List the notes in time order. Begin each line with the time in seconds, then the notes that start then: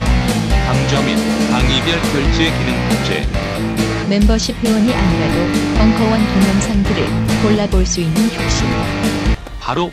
0.06 B1 B2 F#3 B3, kick, ride
0.28 A1 A2 E3, snare, ride, tambourine
0.50 C2 C3 G3 C4, kick, ride
0.73 snare
0.94 D2 D3 A3 D4, snare
1.16 snare, tambourine
1.28 snare
1.39 snare
1.49 snare
1.59 A1 A2 E3 A3, kick, crash, tambourine
1.80 G1 G2 D3 G3, tambourine
2.03 snare, tambourine, crash
2.24 A1 A2 E3 A3, kick
2.46 B1 B2 F#3 B3, tambourine, crash
2.69 tambourine
2.90 C2 C3 G3 C4, snare, tambourine, crash
3.11 muted distorted electric guitar stroke, muted picked electric bass stroke, tambourine
3.23 kick
3.34 G1 G2 D3 G3, kick, tambourine, crash
3.55 A1 A2 E3, tambourine
3.77 A1 A2 E3 A3, snare, tambourine, crash
4.21 kick, tambourine, crash
4.43 tambourine
4.65 snare, tambourine, crash
4.87 A1 A2 E3 A3, tambourine
4.99 kick
5.09 A1 A2 E3 A3, kick, tambourine, crash
5.31 G1 G2 D3 G3, tambourine
5.53 snare, tambourine, crash
5.75 A1 A2 E3 A3, kick
5.97 B1 B2 F#3 B3, tambourine, crash
6.19 tambourine
6.41 C2 C3 G3 C4, snare, tambourine, crash
6.63 muted distorted electric guitar stroke, muted picked electric bass stroke, tambourine
6.74 kick
6.85 G1 G2 D3 G3, kick, tambourine, crash
7.07 A1 A2 E3, tambourine
7.28 A1 A2 E3 A3, snare, tambourine, crash
7.50 tambourine
7.72 kick, tambourine, crash
7.95 tambourine
8.16 snare, tambourine, crash
8.38 A1 A2 E3 A3, tambourine
8.49 kick
8.59 A1 A2 E3 A3, kick, tambourine, crash
8.81 G1 G2 D3 G3, tambourine
9.03 snare, tambourine, crash
9.26 A1 A2 E3 A3, kick